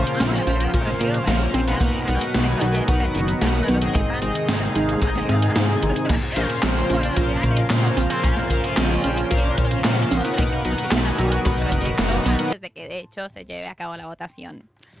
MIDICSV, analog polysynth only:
0, 0, Header, 1, 2, 480
1, 0, Start_track
1, 0, Tempo, 535714
1, 1621, Time_signature, 4, 2, 24, 8
1, 11226, End_track
2, 0, Start_track
2, 0, Title_t, "Analog polysynth"
2, 0, Program_c, 0, 90
2, 0, Note_on_c, 0, 46, 88
2, 0, Note_on_c, 0, 61, 83
2, 0, Note_on_c, 0, 70, 83
2, 0, Note_on_c, 0, 72, 81
2, 0, Note_on_c, 0, 77, 102
2, 273, Note_off_c, 0, 46, 0
2, 273, Note_off_c, 0, 61, 0
2, 273, Note_off_c, 0, 70, 0
2, 273, Note_off_c, 0, 72, 0
2, 273, Note_off_c, 0, 77, 0
2, 303, Note_on_c, 0, 46, 82
2, 303, Note_on_c, 0, 61, 74
2, 303, Note_on_c, 0, 70, 73
2, 303, Note_on_c, 0, 72, 76
2, 303, Note_on_c, 0, 79, 90
2, 633, Note_off_c, 0, 46, 0
2, 633, Note_off_c, 0, 61, 0
2, 633, Note_off_c, 0, 70, 0
2, 633, Note_off_c, 0, 72, 0
2, 633, Note_off_c, 0, 79, 0
2, 663, Note_on_c, 0, 46, 87
2, 663, Note_on_c, 0, 61, 81
2, 663, Note_on_c, 0, 70, 81
2, 663, Note_on_c, 0, 72, 79
2, 663, Note_on_c, 0, 77, 96
2, 1113, Note_off_c, 0, 46, 0
2, 1113, Note_off_c, 0, 61, 0
2, 1113, Note_off_c, 0, 70, 0
2, 1113, Note_off_c, 0, 72, 0
2, 1113, Note_off_c, 0, 77, 0
2, 1141, Note_on_c, 0, 46, 100
2, 1141, Note_on_c, 0, 72, 90
2, 1141, Note_on_c, 0, 77, 109
2, 1142, Note_on_c, 0, 61, 88
2, 1142, Note_on_c, 0, 70, 93
2, 1472, Note_off_c, 0, 46, 0
2, 1472, Note_off_c, 0, 61, 0
2, 1472, Note_off_c, 0, 70, 0
2, 1472, Note_off_c, 0, 72, 0
2, 1472, Note_off_c, 0, 77, 0
2, 1501, Note_on_c, 0, 71, 89
2, 1502, Note_on_c, 0, 47, 100
2, 1502, Note_on_c, 0, 63, 90
2, 1502, Note_on_c, 0, 70, 89
2, 1502, Note_on_c, 0, 78, 113
2, 1832, Note_off_c, 0, 47, 0
2, 1832, Note_off_c, 0, 71, 0
2, 1832, Note_off_c, 0, 78, 0
2, 1833, Note_off_c, 0, 63, 0
2, 1833, Note_off_c, 0, 70, 0
2, 1862, Note_on_c, 0, 47, 89
2, 1862, Note_on_c, 0, 71, 84
2, 1862, Note_on_c, 0, 78, 101
2, 1863, Note_on_c, 0, 63, 86
2, 1863, Note_on_c, 0, 70, 84
2, 2193, Note_off_c, 0, 47, 0
2, 2193, Note_off_c, 0, 63, 0
2, 2193, Note_off_c, 0, 70, 0
2, 2193, Note_off_c, 0, 71, 0
2, 2193, Note_off_c, 0, 78, 0
2, 2222, Note_on_c, 0, 80, 91
2, 2223, Note_on_c, 0, 47, 83
2, 2223, Note_on_c, 0, 63, 76
2, 2223, Note_on_c, 0, 70, 76
2, 2223, Note_on_c, 0, 71, 77
2, 2553, Note_off_c, 0, 47, 0
2, 2553, Note_off_c, 0, 63, 0
2, 2553, Note_off_c, 0, 70, 0
2, 2553, Note_off_c, 0, 71, 0
2, 2553, Note_off_c, 0, 80, 0
2, 2582, Note_on_c, 0, 47, 88
2, 2582, Note_on_c, 0, 63, 79
2, 2582, Note_on_c, 0, 70, 82
2, 2582, Note_on_c, 0, 71, 80
2, 2582, Note_on_c, 0, 78, 99
2, 3032, Note_off_c, 0, 47, 0
2, 3032, Note_off_c, 0, 63, 0
2, 3032, Note_off_c, 0, 71, 0
2, 3032, Note_off_c, 0, 78, 0
2, 3033, Note_off_c, 0, 70, 0
2, 3061, Note_on_c, 0, 70, 92
2, 3061, Note_on_c, 0, 71, 91
2, 3061, Note_on_c, 0, 78, 109
2, 3062, Note_on_c, 0, 47, 100
2, 3062, Note_on_c, 0, 63, 89
2, 3392, Note_off_c, 0, 47, 0
2, 3392, Note_off_c, 0, 63, 0
2, 3392, Note_off_c, 0, 70, 0
2, 3392, Note_off_c, 0, 71, 0
2, 3392, Note_off_c, 0, 78, 0
2, 3422, Note_on_c, 0, 44, 98
2, 3422, Note_on_c, 0, 60, 89
2, 3422, Note_on_c, 0, 63, 90
2, 3422, Note_on_c, 0, 68, 91
2, 3422, Note_on_c, 0, 75, 111
2, 3752, Note_off_c, 0, 44, 0
2, 3752, Note_off_c, 0, 60, 0
2, 3752, Note_off_c, 0, 63, 0
2, 3753, Note_off_c, 0, 68, 0
2, 3753, Note_off_c, 0, 75, 0
2, 3781, Note_on_c, 0, 44, 91
2, 3781, Note_on_c, 0, 60, 84
2, 3781, Note_on_c, 0, 63, 85
2, 3781, Note_on_c, 0, 68, 86
2, 3781, Note_on_c, 0, 75, 102
2, 4112, Note_off_c, 0, 44, 0
2, 4112, Note_off_c, 0, 60, 0
2, 4112, Note_off_c, 0, 63, 0
2, 4112, Note_off_c, 0, 68, 0
2, 4112, Note_off_c, 0, 75, 0
2, 4141, Note_on_c, 0, 44, 80
2, 4141, Note_on_c, 0, 60, 74
2, 4141, Note_on_c, 0, 63, 78
2, 4141, Note_on_c, 0, 68, 75
2, 4141, Note_on_c, 0, 77, 90
2, 4472, Note_off_c, 0, 44, 0
2, 4472, Note_off_c, 0, 60, 0
2, 4472, Note_off_c, 0, 63, 0
2, 4472, Note_off_c, 0, 68, 0
2, 4472, Note_off_c, 0, 77, 0
2, 4501, Note_on_c, 0, 63, 80
2, 4501, Note_on_c, 0, 68, 80
2, 4502, Note_on_c, 0, 44, 87
2, 4502, Note_on_c, 0, 60, 81
2, 4502, Note_on_c, 0, 75, 98
2, 4717, Note_off_c, 0, 44, 0
2, 4717, Note_off_c, 0, 60, 0
2, 4717, Note_off_c, 0, 63, 0
2, 4717, Note_off_c, 0, 68, 0
2, 4717, Note_off_c, 0, 75, 0
2, 4741, Note_on_c, 0, 60, 82
2, 4741, Note_on_c, 0, 63, 83
2, 4741, Note_on_c, 0, 68, 80
2, 4741, Note_on_c, 0, 77, 99
2, 4742, Note_on_c, 0, 44, 89
2, 4832, Note_off_c, 0, 44, 0
2, 4832, Note_off_c, 0, 60, 0
2, 4832, Note_off_c, 0, 63, 0
2, 4832, Note_off_c, 0, 68, 0
2, 4832, Note_off_c, 0, 77, 0
2, 4861, Note_on_c, 0, 60, 81
2, 4861, Note_on_c, 0, 68, 80
2, 4862, Note_on_c, 0, 44, 86
2, 4862, Note_on_c, 0, 63, 78
2, 4862, Note_on_c, 0, 77, 92
2, 5072, Note_off_c, 0, 44, 0
2, 5072, Note_off_c, 0, 60, 0
2, 5072, Note_off_c, 0, 63, 0
2, 5072, Note_off_c, 0, 68, 0
2, 5072, Note_off_c, 0, 77, 0
2, 5102, Note_on_c, 0, 44, 84
2, 5102, Note_on_c, 0, 60, 78
2, 5102, Note_on_c, 0, 63, 75
2, 5102, Note_on_c, 0, 68, 77
2, 5102, Note_on_c, 0, 80, 91
2, 5447, Note_off_c, 0, 44, 0
2, 5447, Note_off_c, 0, 60, 0
2, 5447, Note_off_c, 0, 63, 0
2, 5447, Note_off_c, 0, 68, 0
2, 5447, Note_off_c, 0, 80, 0
2, 5702, Note_on_c, 0, 46, 92
2, 5702, Note_on_c, 0, 61, 83
2, 5702, Note_on_c, 0, 70, 85
2, 5702, Note_on_c, 0, 72, 87
2, 5702, Note_on_c, 0, 77, 104
2, 6032, Note_off_c, 0, 46, 0
2, 6032, Note_off_c, 0, 61, 0
2, 6032, Note_off_c, 0, 70, 0
2, 6032, Note_off_c, 0, 72, 0
2, 6032, Note_off_c, 0, 77, 0
2, 6061, Note_on_c, 0, 46, 84
2, 6061, Note_on_c, 0, 70, 76
2, 6061, Note_on_c, 0, 72, 75
2, 6061, Note_on_c, 0, 79, 93
2, 6062, Note_on_c, 0, 61, 75
2, 6392, Note_off_c, 0, 46, 0
2, 6392, Note_off_c, 0, 61, 0
2, 6392, Note_off_c, 0, 70, 0
2, 6392, Note_off_c, 0, 72, 0
2, 6392, Note_off_c, 0, 79, 0
2, 6422, Note_on_c, 0, 46, 87
2, 6422, Note_on_c, 0, 61, 80
2, 6422, Note_on_c, 0, 70, 81
2, 6422, Note_on_c, 0, 72, 81
2, 6422, Note_on_c, 0, 77, 98
2, 6872, Note_off_c, 0, 46, 0
2, 6872, Note_off_c, 0, 61, 0
2, 6872, Note_off_c, 0, 70, 0
2, 6872, Note_off_c, 0, 72, 0
2, 6872, Note_off_c, 0, 77, 0
2, 6901, Note_on_c, 0, 46, 98
2, 6901, Note_on_c, 0, 61, 93
2, 6901, Note_on_c, 0, 70, 90
2, 6901, Note_on_c, 0, 72, 92
2, 6901, Note_on_c, 0, 77, 111
2, 7232, Note_off_c, 0, 46, 0
2, 7232, Note_off_c, 0, 61, 0
2, 7232, Note_off_c, 0, 70, 0
2, 7232, Note_off_c, 0, 72, 0
2, 7232, Note_off_c, 0, 77, 0
2, 7260, Note_on_c, 0, 46, 98
2, 7260, Note_on_c, 0, 61, 90
2, 7261, Note_on_c, 0, 70, 89
2, 7261, Note_on_c, 0, 72, 93
2, 7261, Note_on_c, 0, 77, 109
2, 7592, Note_off_c, 0, 46, 0
2, 7592, Note_off_c, 0, 61, 0
2, 7592, Note_off_c, 0, 70, 0
2, 7592, Note_off_c, 0, 72, 0
2, 7592, Note_off_c, 0, 77, 0
2, 7620, Note_on_c, 0, 77, 107
2, 7621, Note_on_c, 0, 46, 91
2, 7621, Note_on_c, 0, 61, 87
2, 7621, Note_on_c, 0, 70, 84
2, 7621, Note_on_c, 0, 72, 84
2, 7952, Note_off_c, 0, 46, 0
2, 7952, Note_off_c, 0, 61, 0
2, 7952, Note_off_c, 0, 70, 0
2, 7952, Note_off_c, 0, 72, 0
2, 7952, Note_off_c, 0, 77, 0
2, 7980, Note_on_c, 0, 61, 75
2, 7981, Note_on_c, 0, 46, 83
2, 7981, Note_on_c, 0, 70, 75
2, 7981, Note_on_c, 0, 72, 74
2, 7981, Note_on_c, 0, 79, 94
2, 8312, Note_off_c, 0, 46, 0
2, 8312, Note_off_c, 0, 61, 0
2, 8312, Note_off_c, 0, 70, 0
2, 8312, Note_off_c, 0, 72, 0
2, 8312, Note_off_c, 0, 79, 0
2, 8340, Note_on_c, 0, 77, 98
2, 8341, Note_on_c, 0, 46, 89
2, 8341, Note_on_c, 0, 61, 80
2, 8341, Note_on_c, 0, 70, 81
2, 8341, Note_on_c, 0, 72, 83
2, 8792, Note_off_c, 0, 46, 0
2, 8792, Note_off_c, 0, 61, 0
2, 8792, Note_off_c, 0, 70, 0
2, 8792, Note_off_c, 0, 72, 0
2, 8792, Note_off_c, 0, 77, 0
2, 8820, Note_on_c, 0, 61, 95
2, 8820, Note_on_c, 0, 70, 93
2, 8821, Note_on_c, 0, 46, 101
2, 8821, Note_on_c, 0, 72, 93
2, 8821, Note_on_c, 0, 77, 113
2, 9152, Note_off_c, 0, 46, 0
2, 9152, Note_off_c, 0, 61, 0
2, 9152, Note_off_c, 0, 70, 0
2, 9152, Note_off_c, 0, 72, 0
2, 9152, Note_off_c, 0, 77, 0
2, 9180, Note_on_c, 0, 47, 102
2, 9180, Note_on_c, 0, 63, 94
2, 9180, Note_on_c, 0, 70, 92
2, 9180, Note_on_c, 0, 71, 94
2, 9180, Note_on_c, 0, 78, 114
2, 9511, Note_off_c, 0, 47, 0
2, 9511, Note_off_c, 0, 63, 0
2, 9511, Note_off_c, 0, 70, 0
2, 9511, Note_off_c, 0, 78, 0
2, 9512, Note_off_c, 0, 71, 0
2, 9540, Note_on_c, 0, 47, 91
2, 9540, Note_on_c, 0, 63, 84
2, 9540, Note_on_c, 0, 70, 83
2, 9540, Note_on_c, 0, 78, 105
2, 9541, Note_on_c, 0, 71, 86
2, 9872, Note_off_c, 0, 47, 0
2, 9872, Note_off_c, 0, 63, 0
2, 9872, Note_off_c, 0, 70, 0
2, 9872, Note_off_c, 0, 71, 0
2, 9872, Note_off_c, 0, 78, 0
2, 9901, Note_on_c, 0, 47, 85
2, 9901, Note_on_c, 0, 63, 77
2, 9901, Note_on_c, 0, 70, 77
2, 9901, Note_on_c, 0, 71, 79
2, 9901, Note_on_c, 0, 80, 89
2, 10232, Note_off_c, 0, 47, 0
2, 10232, Note_off_c, 0, 63, 0
2, 10232, Note_off_c, 0, 70, 0
2, 10232, Note_off_c, 0, 71, 0
2, 10232, Note_off_c, 0, 80, 0
2, 10260, Note_on_c, 0, 70, 80
2, 10260, Note_on_c, 0, 78, 99
2, 10261, Note_on_c, 0, 47, 86
2, 10261, Note_on_c, 0, 63, 82
2, 10261, Note_on_c, 0, 71, 83
2, 10712, Note_off_c, 0, 47, 0
2, 10712, Note_off_c, 0, 63, 0
2, 10712, Note_off_c, 0, 70, 0
2, 10712, Note_off_c, 0, 71, 0
2, 10712, Note_off_c, 0, 78, 0
2, 10740, Note_on_c, 0, 70, 94
2, 10740, Note_on_c, 0, 78, 112
2, 10741, Note_on_c, 0, 47, 101
2, 10741, Note_on_c, 0, 63, 95
2, 10741, Note_on_c, 0, 71, 93
2, 11072, Note_off_c, 0, 47, 0
2, 11072, Note_off_c, 0, 63, 0
2, 11072, Note_off_c, 0, 70, 0
2, 11072, Note_off_c, 0, 71, 0
2, 11072, Note_off_c, 0, 78, 0
2, 11102, Note_on_c, 0, 47, 104
2, 11102, Note_on_c, 0, 63, 92
2, 11102, Note_on_c, 0, 70, 91
2, 11102, Note_on_c, 0, 71, 93
2, 11102, Note_on_c, 0, 78, 115
2, 11226, Note_off_c, 0, 47, 0
2, 11226, Note_off_c, 0, 63, 0
2, 11226, Note_off_c, 0, 70, 0
2, 11226, Note_off_c, 0, 71, 0
2, 11226, Note_off_c, 0, 78, 0
2, 11226, End_track
0, 0, End_of_file